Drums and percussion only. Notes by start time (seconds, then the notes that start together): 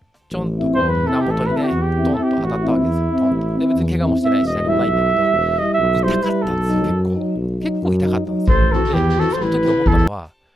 8.48 kick
8.73 snare
8.84 snare
8.95 snare
9.09 snare
9.20 snare
9.29 snare
9.40 snare
9.65 snare
9.86 kick
9.97 snare